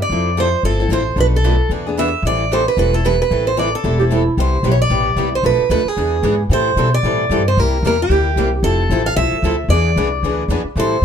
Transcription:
0.02 D5
0.09 F2 F3 A3 C4 E4 A4
0.38 F3 A3 C4 E4 A4 C5
0.63 G1 F3 A3 C4 E4 A4
0.80 C4 E4 A4
0.89 A1 F3 A3 C4 E4 A4
0.93 C5
1.16 B1 B2 F3 A3 D4 A4 B4
1.20 B4
1.36 A4
1.44 B2 F3 A3 D4 A4 B4
1.69 E2 E3 B3 D4 G#4 B4
1.86 B3 D4 G#4
1.97 E3 B3 D4 G#4 B4 E5
2.22 A1 E3 G3 C4 E4 A4
2.27 D5
2.51 E3 G3 C4 E4 A4 C5
2.68 B4
2.77 E1 E3 G3 C4 E4 A4 B4
2.93 C4 E4 A4
3.05 E3 G3 C4 E4 A4 B4
3.22 B4
3.30 A1 E3 G3 C4 E4 A4
3.47 C5
3.58 E3 G3 C4 E4 A4 D5
3.75 A4
3.84 E1 E3 G3 C4 E4 A4
3.99 C4 E4 G4 A4
4.11 E3 G3 C4 E4 A4
4.37 C2 C3 G3 B3 E4 G4 C5
4.63 B1 C3 G3 B3 E4 G4
4.72 C#5
4.82 D5
4.90 A1 C3 G3 B3 E4 G4
5.16 C2 C3 G3 B3 E4 G4
5.35 C5
5.43 B1 B2 F3 A3 D4 A4 B4
5.58 muted upright bass stroke
5.69 D2 B2 F3 A3 D4 A4 B4
5.85 G#4, muted upright bass stroke
5.97 E2 E3 B3 D4 G#4 B4
6.23 G#2 E3 B3 D4 G#4 B4
6.49 A2 E3 G3 C4 E4 A4 C5
6.76 B2 E3 G3 C4 E4 A4
6.94 D5
7.03 A2 E3 G3 C4 E4 A4
7.29 G2 E3 G3 C4 E4 A4
7.48 C5
7.57 C2 C3 G3 A#3 E4 G4 A#4
7.83 E2 C3 G3 A#3 E4 G4
7.87 A#4
8.02 G4
8.09 D2 C3 G3 A#3 E4 G4
8.36 C2 C3 G3 A#3 E4 G4
8.63 F1 F3 A3 C4 E4 A4
8.89 A1 F3 A3 C4 E4 A4
9.06 F5
9.16 C2 F3 A3 C4 E4 A4 E5
9.32 muted upright bass stroke
9.42 D2 F3 A3 C4 E4 A4
9.68 E2 E3 B3 D4 G#4 B4 D5
9.96 C2 E3 B3 D4 G#4 B4
10.23 D2 E3 B3 D4 G#4 B4
10.48 E2 E3 B3 D4 G#4 B4
10.64 muted upright bass stroke
10.76 A2 E3 G3 C4 E4 A4 C5

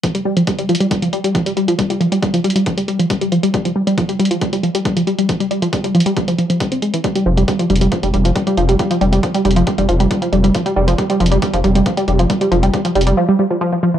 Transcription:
0.04 F3, kick, closed hi-hat
0.15 G3, closed hi-hat
0.25 G3
0.37 F3, closed hi-hat
0.47 G3, kick, closed hi-hat
0.59 G3, closed hi-hat
0.69 F3, closed hi-hat
0.75 closed hi-hat
0.81 G3, closed hi-hat
0.91 G3, kick, closed hi-hat
1.02 F3, closed hi-hat
1.13 G3, closed hi-hat
1.24 G3, closed hi-hat
1.35 F3, kick, closed hi-hat
1.46 G3, closed hi-hat
1.57 G3, closed hi-hat
1.68 F3, closed hi-hat
1.79 G3, kick, closed hi-hat
1.90 G3, closed hi-hat
2.01 F3, closed hi-hat
2.12 G3, closed hi-hat
2.22 G3, kick, closed hi-hat
2.34 F3, closed hi-hat
2.44 G3, closed hi-hat
2.50 closed hi-hat
2.56 G3, closed hi-hat
2.66 F3, kick, closed hi-hat
2.77 G3, closed hi-hat
2.88 G3, closed hi-hat
2.99 F3, closed hi-hat
3.10 G3, kick, closed hi-hat
3.21 G3, closed hi-hat
3.32 F3, closed hi-hat
3.43 G3, closed hi-hat
3.54 G3, kick, closed hi-hat
3.65 F3, closed hi-hat
3.76 G3
3.87 G3, closed hi-hat
3.98 F3, kick, closed hi-hat
4.09 G3, closed hi-hat
4.19 G3, closed hi-hat
4.25 closed hi-hat
4.31 F3, closed hi-hat
4.41 G3, kick, closed hi-hat
4.53 G3, closed hi-hat
4.63 F3, closed hi-hat
4.75 G3, closed hi-hat
4.85 G3, kick, closed hi-hat
4.97 F3, closed hi-hat
5.07 G3, closed hi-hat
5.18 G3, closed hi-hat
5.29 F3, kick, closed hi-hat
5.40 G3, closed hi-hat
5.51 G3, closed hi-hat
5.62 F3, closed hi-hat
5.73 G3, kick, closed hi-hat
5.84 G3, closed hi-hat
5.95 F3, closed hi-hat
6.00 closed hi-hat
6.06 G3, closed hi-hat
6.17 G3, kick, closed hi-hat
6.28 F3, closed hi-hat
6.38 F3, closed hi-hat
6.50 F3, closed hi-hat
6.60 G3, kick, closed hi-hat
6.72 C4, closed hi-hat
6.82 G#3, closed hi-hat
6.94 E3, closed hi-hat
7.04 G3, kick, closed hi-hat
7.16 G3, closed hi-hat
7.26 F1 F3
7.37 G3, closed hi-hat
7.48 G3, kick, closed hi-hat
7.59 F3, closed hi-hat
7.70 F1 G3, closed hi-hat
7.76 closed hi-hat
7.81 G3, closed hi-hat
7.92 F3, kick, closed hi-hat
8.03 F1 G3, closed hi-hat
8.14 F1 G3, closed hi-hat
8.25 F3, closed hi-hat
8.36 G3, kick, closed hi-hat
8.47 G3, closed hi-hat
8.57 F1 F3, closed hi-hat
8.69 G3, closed hi-hat
8.79 G3, kick, closed hi-hat
8.91 F3, closed hi-hat
9.01 F1 G3, closed hi-hat
9.13 G3, closed hi-hat
9.23 F3, kick, closed hi-hat
9.34 G3, closed hi-hat
9.45 F1 G3, closed hi-hat
9.51 closed hi-hat
9.56 F3, closed hi-hat
9.67 G3, kick, closed hi-hat
9.78 F1 G3, closed hi-hat
9.89 F1 F3, closed hi-hat
10.00 G3, closed hi-hat
10.11 G3, kick, closed hi-hat
10.22 F3, closed hi-hat
10.33 F1 G3, closed hi-hat
10.44 G3, closed hi-hat
10.54 F3, kick, closed hi-hat
10.66 G3, closed hi-hat
10.76 F1 G3
10.88 F3, closed hi-hat
10.98 G3, kick, closed hi-hat
11.10 G3, closed hi-hat
11.20 F1 F3, closed hi-hat
11.26 closed hi-hat
11.32 G3, closed hi-hat
11.42 G3, kick, closed hi-hat
11.53 F1 F3, closed hi-hat
11.64 F1 G3, closed hi-hat
11.75 G3, closed hi-hat
11.86 F3, kick, closed hi-hat
11.97 G3, closed hi-hat
12.08 F1 G3, closed hi-hat
12.19 F3, closed hi-hat
12.30 G3, kick, closed hi-hat
12.41 G3, closed hi-hat
12.52 F1 F3, closed hi-hat
12.63 G3, closed hi-hat
12.73 G3, kick, closed hi-hat
12.85 F3, closed hi-hat
12.95 F1 G3, closed hi-hat
13.01 closed hi-hat
13.07 G3, closed hi-hat
13.17 F3
13.29 G3
13.39 G3
13.51 F3
13.61 F3
13.72 F3
13.83 F3
13.94 E3

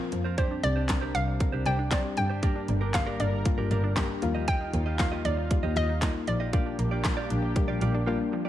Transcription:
Already playing: F3 A#3 C4 F4
0.12 F2 F3, muted clean electric guitar stroke, closed hi-hat
0.24 F4 A#4 C5
0.37 C3 G3 C4 D4 G4 C5 D5, kick, closed hi-hat
0.51 D4
0.63 C2 C4 D5, muted clean electric guitar stroke, closed hi-hat
0.76 D4 G4 C5
0.89 D3 G3 C4 D4 A#4, muted clean electric guitar stroke, kick, snare, clap, closed hi-hat
1.01 D4 G4 C5 D5
1.14 C2 D4 F5, muted clean electric guitar stroke, closed hi-hat
1.27 muted clean electric guitar stroke
1.40 G3 C4 D4 A#4, muted clean electric guitar stroke, kick, closed hi-hat
1.52 C2 D4 G4 C5
1.65 C2 D4 G4 C5 D5 G5, closed hi-hat
1.78 D4, muted clean electric guitar stroke
1.91 G3 C4 D4 G4 C5 D5, kick, snare, clap, closed hi-hat
2.04 muted clean electric guitar stroke
2.17 G2 D3 G5, muted clean electric guitar stroke, closed hi-hat
2.30 D4 G4 C5
2.42 G3 A#3 D4 G4 A#4 D5, kick, closed hi-hat
2.56 D4
2.68 G1 A#3, muted clean electric guitar stroke, closed hi-hat
2.81 D4 G4 A#4
2.94 D3 G3 A#3 D4 G4 F5, kick, snare, clap, closed hi-hat
3.06 D4 G4 A#4 D5
3.20 G1 D4 D5, closed hi-hat
3.32 muted clean electric guitar stroke
3.45 G3 A#3 D4 F4, muted clean electric guitar stroke, kick, closed hi-hat
3.58 G1 D4 G4 A#4
3.71 G1 D4 G4 A#4 D5, closed hi-hat
3.83 D4, muted clean electric guitar stroke
3.96 G3 A#3 D4 G4 A#4, kick, snare, clap, closed hi-hat
4.09 muted clean electric guitar stroke
4.22 D#2 F3 G3 A#3 D#4 F4, muted clean electric guitar stroke, closed hi-hat
4.35 F4 G4 D#5
4.47 F4 G4 D#5 G5, kick, closed hi-hat
4.61 D#4
4.73 D#2 A#3, closed hi-hat
4.86 F4 G4 D#5
4.99 F3 G3 A#3 D#4 F4 F5, kick, snare, clap, closed hi-hat
5.12 F4 G4 D#5
5.25 D#2 D#4 D5, muted clean electric guitar stroke, closed hi-hat
5.37 muted clean electric guitar stroke
5.50 G3 A#3 D#4 F4, muted clean electric guitar stroke, kick, closed hi-hat
5.63 D#2 F4 G4 D#5
5.76 D#2 F4 G4 D#5, closed hi-hat
5.89 D#4, muted clean electric guitar stroke
6.01 G3 A#3 D#4 F4 G4 D#5, kick, snare, clap, closed hi-hat
6.14 muted clean electric guitar stroke
6.27 A#1 F3 D5, muted clean electric guitar stroke, closed hi-hat
6.40 F4 G4 D#5
6.53 G3 A#3 D4 F4 G4 D5, kick, closed hi-hat
6.66 D4
6.78 A#1 A#3, muted clean electric guitar stroke, closed hi-hat
6.91 F4 G4 D5
7.04 F3 G3 A#3 D4 F4, kick, snare, clap, closed hi-hat
7.17 F4 G4 D5
7.30 A#1 D4, closed hi-hat
7.43 muted clean electric guitar stroke
7.55 G3 A#3 D4 G4, muted clean electric guitar stroke, kick, closed hi-hat
7.68 A#1 F4 G4 D5
7.81 A#1 F4 G4 D5, closed hi-hat
7.94 D4, muted clean electric guitar stroke
8.06 G3 A#3 D4 F4 G4 D5
8.19 muted clean electric guitar stroke
8.32 F3, muted clean electric guitar stroke
8.45 D5

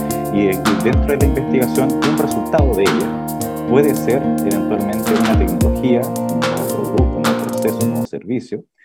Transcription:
Already playing: D2 D3 A3 C4 F4 C5
0.09 F4, closed hi-hat, shaker
0.25 shaker
0.37 C4
0.53 shaker
0.65 A3, clap, closed hi-hat, shaker
0.80 closed hi-hat, shaker
0.92 C4, kick
1.09 shaker
1.20 D#2 D#3 A#4, kick, closed hi-hat, shaker
1.35 shaker
1.48 A#3
1.62 shaker
1.75 D#4, closed hi-hat, shaker
1.90 closed hi-hat, shaker
2.03 A#3, clap
2.18 closed hi-hat, shaker
2.30 F4, closed hi-hat, shaker
2.46 shaker
2.58 D#4, kick
2.73 shaker
2.85 A#3, clap, closed hi-hat, shaker
3.00 closed hi-hat, shaker
3.13 D#4
3.28 shaker
3.40 D#3 C5, closed hi-hat, shaker
3.56 shaker
3.68 A#3
3.83 shaker
3.88 shaker
3.93 D#4, closed hi-hat, shaker
3.97 shaker
4.10 closed hi-hat, shaker
4.23 A#3
4.38 closed hi-hat, shaker
4.51 F4, closed hi-hat, shaker
4.78 D#4, shaker
4.93 closed hi-hat, shaker
4.98 shaker
5.03 A#3, clap, closed hi-hat, shaker
5.08 shaker
5.15 clap
5.20 closed hi-hat, shaker
5.24 clap, shaker
5.30 D#4, kick, shaker
5.48 shaker
5.60 A#2 F3 D4 A#4 C5, kick, closed hi-hat, shaker
5.75 F5, shaker
5.87 A#3 C5
6.02 C6, shaker
6.15 D4 A#4, closed hi-hat, shaker
6.29 C5, closed hi-hat, shaker
6.42 A#3 C5, clap
6.57 G4, closed hi-hat, shaker
6.62 shaker
6.64 shaker
6.67 F4, closed hi-hat, shaker
6.71 C6, shaker
6.84 G4, shaker
6.98 D4 G5, kick
7.13 C5
7.25 A#3 C5, clap, closed hi-hat, shaker
7.39 F5, closed hi-hat, shaker
7.44 closed hi-hat
7.49 D4, closed hi-hat
7.53 C5, closed hi-hat
7.58 closed hi-hat
7.62 closed hi-hat
7.67 C6, shaker
7.79 A#2 A#4, closed hi-hat, shaker
7.94 C5, shaker
8.01 shaker

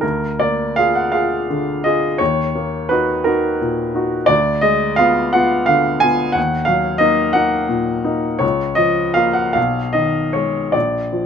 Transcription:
0.01 D2 A#4
0.40 A#3 D5
0.76 F4 G#4 F5
0.95 F#5
1.12 F4 G#4 F5
1.50 D3
1.84 F4 G#4 D#5
2.18 D#2 C#5
2.55 A#3
2.89 D#4 F#4 B4
3.24 D#4 F#4 A#4
3.61 A#2
3.95 D#4 F#4
4.26 D2 D5
4.61 G#3 D#5
4.96 B3 F4 F5
5.33 B3 F4 F#5
5.66 D3 F5
6.00 B3 F4 G#5
6.32 D#2 F#5
6.65 F#3 F5
6.98 A#3 D#4 D#5
7.33 A#3 D#4 F#5
7.69 A#2
8.04 A#3 D#4
8.39 C#2 C#5
8.75 F3 D#5
9.14 A#3 F4 F5
9.33 F#5
9.53 B1 F5
9.93 D#3 D#5
10.33 G#3 G#4 C#5
10.72 A#1 D5
11.13 F3

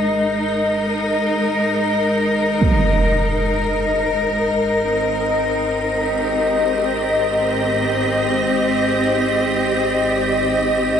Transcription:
Already playing: G#1 G#2 G#3 D#4 A#4 D#5
2.61 impact
4.87 C4
5.96 G4
6.32 D#5

